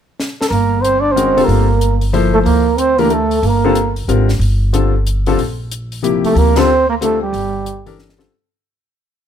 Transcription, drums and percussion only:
0.20 snare
0.41 snare
0.52 open hi-hat
0.85 closed hi-hat
1.17 closed hi-hat
1.38 open hi-hat
1.49 open hi-hat
1.81 closed hi-hat
2.01 open hi-hat
2.14 open hi-hat
2.46 open hi-hat
2.78 closed hi-hat
2.98 open hi-hat
3.10 closed hi-hat
3.31 open hi-hat
3.43 open hi-hat
3.75 closed hi-hat
3.96 open hi-hat
4.09 closed hi-hat
4.29 snare, open hi-hat
4.41 open hi-hat
4.74 closed hi-hat
5.07 closed hi-hat
5.26 open hi-hat
5.39 open hi-hat
5.72 closed hi-hat
5.92 open hi-hat
6.04 closed hi-hat
6.25 open hi-hat
6.36 open hi-hat
6.56 snare, ride
7.02 closed hi-hat
7.34 open hi-hat
7.66 closed hi-hat
7.87 open hi-hat
7.99 snare
8.09 snare
8.19 snare

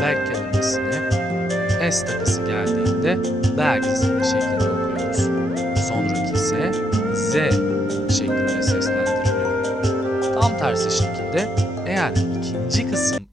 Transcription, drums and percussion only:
0.34 shekere
0.53 shekere
0.92 shekere
1.11 shekere
1.50 shekere
1.69 shekere
2.08 shekere
2.27 shekere
2.67 shekere
2.86 shekere
3.24 shekere
3.44 shekere
3.83 shekere
4.02 shekere
4.41 shekere
4.60 shekere
4.99 shekere
5.18 shekere
5.57 shekere
5.76 shekere
6.15 shekere
6.35 shekere
6.73 shekere
6.93 shekere
7.32 shekere
7.51 shekere
7.90 shekere
8.09 shekere
8.48 shekere
8.67 shekere
9.06 shekere
9.25 shekere
9.64 shekere
9.84 shekere
10.23 shekere
10.42 shekere
10.80 shekere
11.00 shekere
11.38 shekere
11.57 shekere
11.96 shekere
12.16 shekere
12.74 shekere
13.12 shekere

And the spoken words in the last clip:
bag kelimesine s takısı geldiğinde bags şeklinde okuyoruz. Sonraki ise z şeklinde seslendiriliyor. Tam tersi şekilde eğer ikinci kısım